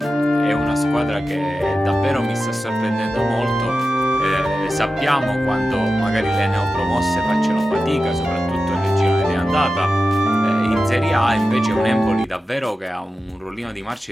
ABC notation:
X:1
M:3/4
L:1/16
Q:1/4=118
K:Dm
V:1 name="Violin"
f4 a2 g2 f2 b2 | [K:Eblyd] b2 a2 g2 c'2 b2 a2 | b2 c'2 d'6 b2 | g2 f2 e2 a2 g2 f2 |
g2 a2 b8 | [K:Dm] a2 g2 f2 b2 a2 g2 | a2 c'2 d'8 | c'2 b2 a2 d' b a3 g |]
V:2 name="Oboe"
F8 z4 | [K:Eblyd] d4 c8- | c8 B2 d2 | c12 |
B4 d2 e6 | [K:Dm] e2 z2 ^c4 e4 | d8 f4 | e4 d4 ^c4 |]
V:3 name="Lute"
[DF]12 | [K:Eblyd] [B,DG]12 | [B,DG]12 | [B,EG]12 |
[B,EG]12 | [K:Dm] [^CGA]12 | [DFA]12 | [DEB]4 [DFd]4 [EG^c]4 |]
V:4 name="Lute" clef=bass
D,8- D,2 z2 | [K:Eblyd] G,,4 B,,4 A,,4 | B,,4 C,4 D,4 | E,4 C,4 A,,4 |
G,,4 F,,4 D,,4 | [K:Dm] E,,4 F,,4 G,,4 | F,,4 G,,4 A,,4 | G,,4 A,,4 A,,4 |]
V:5 name="Cello" clef=bass
D,8- D,2 z2 | [K:Eblyd] G,,4 B,,4 A,,4 | B,,4 C,4 D,4 | E,4 C,4 A,,4 |
G,,4 F,,4 D,,4 | [K:Dm] E,,4 F,,4 G,,4 | F,,4 G,,4 A,,4 | G,,4 A,,4 A,,4 |]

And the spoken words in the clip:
è una squadra che davvero mi sta sorprendendo molto eh, sappiamo quando magari le neopromosse facciano fatica, soprattutto nel girone di andata. Eh, in Serie A invece è un Empoli davvero che ha un ruolino di marcia